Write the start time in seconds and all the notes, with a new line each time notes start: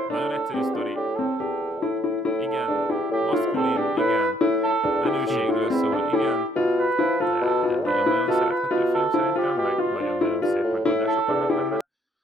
Already playing: C5
0.10 A2 D4 A4
0.32 A4
0.53 E2 C4 G4
0.74 D4 F4
0.96 A2 G4
1.16 C4 A4
1.40 E2 G4
1.82 A2 E4
2.04 E4
2.25 A2 E4
2.48 A4
2.68 E2 D4
2.90 E4 G4
3.11 A2 G4
3.33 E4 F4
3.54 E2 C4 A4
3.76 D4 G4
3.97 A2 E4 B4
4.41 A2 E4
4.63 A4
4.83 E2 D4
5.05 E4 G4
5.27 A2 G4
5.49 E4 F4
5.69 E2 C4 E4
5.92 D4 A4
6.13 A2 E4 G4
6.55 B2 F4
6.79 B4
6.98 F3 E4
7.20 F4 A4
7.42 B2 A4
7.63 F4
7.85 F3 D4 B4
8.06 E4
8.28 B2 F4 A4
8.51 B4
8.71 B2 F4
8.94 A4
9.14 F3 E4
9.36 F4 G4
9.57 B2 G4
9.78 F4
10.00 F3 D4
10.21 F2 E4
10.42 G2 F4
10.64 A2
10.85 A2 E4
11.07 A4
11.28 E2 D4
11.50 E4 G4
11.71 A2 G4